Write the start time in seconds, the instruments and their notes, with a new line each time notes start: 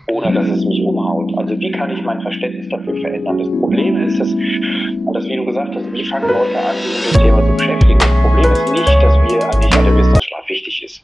0.25 tine electric piano F#3 G#3
0.30 tine electric piano B3 C#4
0.35 tine electric piano E4
2.87 tine electric piano C#4 G#4
3.29 tine electric piano C#4 F#4
3.53 tine electric piano B3 E4
3.68 tine electric piano G3 A3
3.73 tine electric piano B3 C#4
3.78 tine electric piano E4
5.44 reverse cymbal
6.23 grand piano A#4
6.28 grand piano B4
7.11 sub bass A1, tine electric piano E3 A3, grand piano C#5, kick, closed hi-hat
7.16 tine electric piano B3 C#4, flute section G#4 E5 G#5 C#6
7.21 tine electric piano G#4
7.59 closed hi-hat
7.81 sub bass B1, kick
8.01 clap, closed hi-hat
8.43 grand piano B4, closed hi-hat
8.55 closed hi-hat
8.67 closed hi-hat
8.77 closed hi-hat
8.86 sub bass C#2, grand piano C#5, closed hi-hat
9.29 closed hi-hat
9.41 closed hi-hat
9.52 sub bass G#1, closed hi-hat
9.62 closed hi-hat
9.71 sub bass B1, tine electric piano F#3 B3 C#4 D#4, flute section A4 D#5 B5 C#6, clap, closed hi-hat
9.76 tine electric piano A4
10.15 grand piano D#5, kick, closed hi-hat, open hi-hat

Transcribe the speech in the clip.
ohne dass es mich umhaut. Also wie kann ich mein Verständnis dafür verändern? Das Problem ist, dass, und das, wie du gesagt hast, wie fangen Leute an, sich mit dem Thema zu beschäftigen? Das Problem ist nicht, dass wir nicht alle wissen, dass Schlaf wichtig ist.